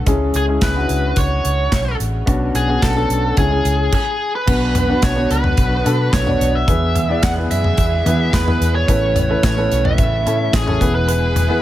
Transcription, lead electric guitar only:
0.36 0.44 G#4 medium
0.63 1.19 B4 medium
1.18 1.96 C#5 medium
2.56 2.81 G#4 medium
2.83 3.38 A4 medium
3.38 3.93 G#4 medium
3.95 4.32 G#4 medium
4.35 5.04 B4 medium
5.04 5.31 C#5 medium
5.32 6.13 B4 medium
6.14 6.56 C#5 medium
6.55 7.23 E5 medium
7.23 7.31 F#5 medium
7.51 8.36 E5 medium
8.34 8.75 B4 medium
8.75 9.43 C#5 medium
9.44 9.82 C#5 medium
9.86 10.56 E5 medium
10.54 10.92 G#4 medium
10.95 11.07 B4 medium
11.09 11.62 B4 medium

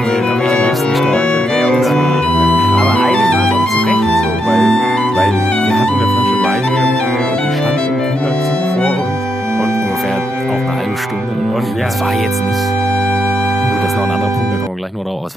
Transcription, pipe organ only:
0.01 0.37 A#2 soft
0.01 1.45 E4 soft
0.01 1.46 F#4 soft
0.41 0.74 B2 soft
0.77 1.10 C#3 soft
1.14 1.47 A#2 soft
1.46 2.17 B3 soft
1.46 2.19 D4 soft
1.46 2.20 F#4 soft
1.51 1.83 B2 soft
1.87 2.20 D3 soft
2.19 3.63 B3 soft
2.19 3.64 E4 soft
2.19 3.65 G4 soft
2.24 2.56 E2 soft
2.60 2.93 G2 soft
2.96 3.29 B2 soft
3.33 3.66 G2 soft
3.65 4.38 A3 soft
3.65 4.39 E4 soft
3.65 4.39 G4 soft
3.70 4.02 A2 medium
4.06 4.39 E2 soft
4.38 5.82 C4 soft
4.38 5.83 D4 soft
4.38 5.84 F#4 soft
4.43 4.75 A2 soft
4.79 5.12 B2 soft
5.15 5.48 G2 soft
5.52 5.85 A2 soft
5.84 6.58 B3 soft
5.84 6.59 D4 soft
5.84 6.59 G4 soft
5.88 6.21 G2 soft
6.25 6.59 G3 soft
6.58 8.11 C4 soft
6.58 8.12 E4 soft
6.58 8.13 A4 soft
6.63 6.96 C3 soft
7.01 7.35 B2 soft
7.38 7.74 D3 soft
7.78 8.13 C3 soft
8.13 8.95 C4 soft
8.13 8.96 F#4 soft
8.13 8.97 A4 soft
8.18 8.54 D3 soft
8.58 8.96 F#3 soft
8.95 9.39 B3 soft
8.95 11.71 G4 soft
8.95 11.72 B4 soft
9.00 9.39 G2 soft
9.43 9.83 A2 soft
9.87 10.29 B2 soft
10.32 10.75 C3 soft
10.79 11.23 B2 soft
11.28 11.72 A2 soft
11.76 14.67 G3 soft
11.83 14.67 B3 soft
11.90 14.67 G4 soft
11.97 14.67 B4 soft
12.04 14.67 G5 soft

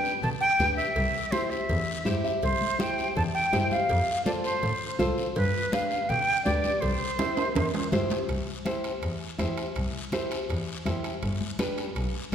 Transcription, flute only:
0.00 0.20 G5 loud
0.23 0.29 A5 loud
0.41 0.75 G5 loud
0.77 1.33 E5 medium
1.31 1.51 C5 medium
1.50 2.06 E5 medium
2.43 2.82 C5 medium
2.80 3.16 G5 loud
3.16 3.22 A5 loud
3.34 3.68 G5 loud
3.71 4.22 F5 medium
4.26 4.32 D5 medium
4.44 4.95 C5 medium
5.36 5.75 B4 loud
5.73 6.11 F5 loud
6.09 6.44 G5 loud
6.45 6.82 D5 medium
6.81 7.92 C5 medium

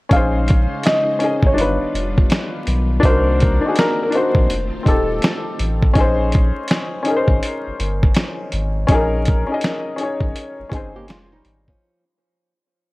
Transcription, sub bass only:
0.11 0.67 A#1 loud
1.43 1.55 G#1 medium
1.57 1.78 G1 loud
1.81 1.86 F1 soft
1.94 2.27 F1 loud
2.67 3.00 B1 medium
3.04 3.59 C2 loud
4.35 4.47 A#1 medium
4.50 4.71 F1 loud
4.74 4.79 D#1 soft
4.86 5.19 D#1 loud
5.59 5.92 A1 loud
5.96 6.52 A#1 loud
7.28 7.40 G#1 medium
7.67 7.72 G1 soft
7.80 8.12 G1 loud
8.53 8.85 G#1 medium
8.89 9.45 A#1 loud
10.21 10.33 G#1 medium
10.59 10.64 G1 soft
10.72 11.10 G1 medium
11.09 11.42 F1 loud
11.45 11.78 G#1 medium

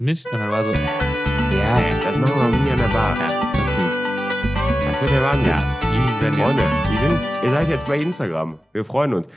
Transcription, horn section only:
0.26 0.48 B4 medium
0.49 1.00 C#5 loud
1.01 1.72 B4 loud
1.76 2.23 A4 medium
2.28 2.75 A4 medium
2.77 3.28 B4 medium
3.28 3.52 D5 medium
3.54 3.66 C#5 loud
3.67 4.27 B4 loud
4.30 4.41 B4 medium
4.55 5.03 C#5 loud
5.07 5.53 B4 medium
5.81 6.30 A4 medium
6.34 6.58 A4 medium
6.59 6.83 C#5 loud
6.84 7.09 D5 loud
7.10 7.58 D5 loud
7.60 8.08 D5 medium

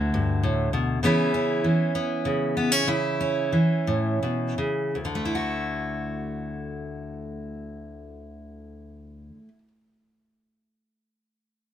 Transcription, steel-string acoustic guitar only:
0.00 0.13 D2 medium
0.00 1.03 D3 medium
0.00 0.17 A3 medium
0.00 1.05 E4 soft
0.00 1.00 F#4 medium
0.14 0.43 G2 medium
0.43 0.73 A2 medium
0.73 1.02 B2 medium
1.03 1.63 C#3 medium
1.03 1.64 E3 medium
1.03 1.95 B3 medium
1.03 1.34 C#4 medium
1.03 2.87 E4 medium
1.34 2.56 C#4 soft
1.64 3.52 E3 soft
1.95 2.56 B3 medium
2.25 2.84 C#3 medium
2.57 2.72 B3 soft
2.72 2.88 C#4 soft
2.87 3.53 C#3 medium
2.87 5.24 E4 medium
3.21 4.91 C#4 soft
3.52 4.90 E3 soft
3.87 4.22 A2 medium
4.23 4.58 B2 soft
4.58 4.95 C#3 soft
4.95 9.28 D2 soft
5.05 9.38 D3 soft
5.15 9.48 A3 soft
5.25 9.58 E4 soft
5.35 9.68 F#4 soft

